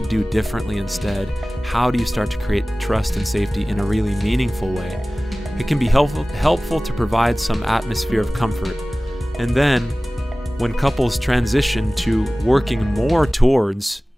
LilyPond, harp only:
\new Staff \with { instrumentName = "Harp" } { \time 4/4 \key ces \major \tempo 4 = 108 dis''16 r16 b'16 r16 b'16 dis''16 r16 b'16 r16 b'16 dis''16 r16 b'16 r16 b'16 dis''16 | r16 aes'16 r16 aes'16 bes'16 r16 aes'16 r16 aes'16 bes'16 r16 aes'16 r16 aes'16 bes'16 r16 | gis'16 r16 gis'16 b'16 r16 gis'16 r16 gis'16 b'16 r16 gis'16 r16 gis'16 b'16 r16 gis'16 | des''16 r8 bes'16 bes'16 des''16 r8 bes'16 bes'16 des''16 r8 bes'16 bes'16 des''16 |
r8 b'16 b'16 dis''16 r8 b'16 b'16 dis''16 r8 b'16 b'16 dis''16 r16 | r16 aes'16 aes'16 bes'16 r8 aes'16 aes'16 bes'16 r8 aes'16 aes'16 bes'16 r8 | }